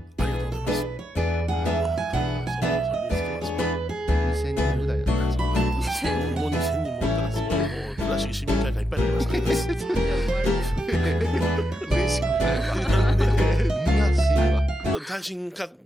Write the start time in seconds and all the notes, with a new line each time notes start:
0.18 B1 E3 B3 D4 G#4 B4
0.52 A4
0.66 E3 B3 D4 G#4 B4
0.99 C#5
1.15 E2 E3 B3 D4 G#4 B4 D5
1.48 B3 D4 G#4 F#5
1.65 E3 B3 D4 G#4 B4 E5
1.97 G#5
2.13 B1 E3 B3 D4 G#4 B4 F#5
2.47 G#5
2.62 E3 B3 D4 G#4 B4 E5
2.93 D#5
3.09 E2 E3 B3 D4 G#4 B4 D5
3.41 B3 D4 G#4 C#5
3.58 E3 B3 D4 G#4 B4
3.89 G#4
4.08 D2 E3 B3 D4 G#4 B4
4.57 C#2 E3 B3 D4 G#4 B4
5.06 B1 B2 F#3 A3 D4 F#4 B4
5.39 A3 D4 F#4 B5
5.55 B2 F#3 A3 D4 F#4 B4 A5
5.87 G5
6.04 E2 E3 B3 D4 G#4 B4 G#5
6.36 F#5
6.52 E3 B3 D4 G#4 B4 E5
6.85 D#5
7.01 A1 E3 G3 C#4 E4 A4 C#5
7.34 C#4 E4 A4
7.50 F#1 E3 G3 C#4 E4 A4
7.98 G1 E3 G3 C#4 E4 A4
8.48 A1 E3 G3 C#4 E4 A4
8.97 A#1 E3 A#3 C#4 G4 A#4
9.30 C#4 F#4 G4 A#4
9.45 E3 A#3 C#4 G4 A#4
9.80 A4
9.94 E1 E3 A#3 C#4 G4 A#4
10.28 C5
10.45 E3 A#3 C#4 G4 A4 A#4
10.77 G4
10.92 E2 E3 B3 D4 G#4 B4
11.24 B3 D4 G#4 A4
11.40 E3 B3 D4 G#4 B4
11.72 C#5
11.90 B1 E3 B3 D4 G#4 B4 D5
12.22 E5
12.40 A1 E3 B3 D4 G#4 B4 D5
12.56 C#5
12.73 D5
12.88 G#1 D#3 F#3 B3 D#4 G#4 D#5
13.20 B3 D#4 F#4 G#4
13.37 D#3 F#3 B3 D#4 G#4 B4
13.70 D#5
13.86 C#2 C#3 A3 B3 F4 A4 F5
14.18 E5
14.36 C#3 A3 B3 F4 A4 G5
14.68 F5
14.83 F#2 C#3 E3 F#3 A3 C#4 E4 F#4 C#5 E5